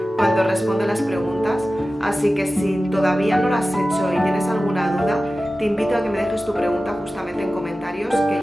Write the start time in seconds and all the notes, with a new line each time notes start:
Already playing: A2 F#4 A4 F#5 B5
0.19 A2 C#5 A5
0.60 A3
0.99 C#4
1.38 A3
1.78 D2
2.17 D3
2.56 F#3
2.94 D3 D5
3.32 A4 F#5
3.36 F#3
3.74 D3 B5
3.91 E5
4.13 D5 A5
4.17 F#3 F#5
4.58 D3
4.78 G5
4.98 D2 A4 D5 F5
5.37 E5
5.78 A3 D4 F4 D5
6.17 E5
6.55 A3 D4 F4 A4 D5 F5
7.34 A3 D4 F4
8.10 G2 A#4 D5 G5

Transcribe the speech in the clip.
cuando respondo las preguntas, así que si todavía no lo has hecho y tienes alguna duda, te invito a que me dejes tu pregunta justamente en comentarios, que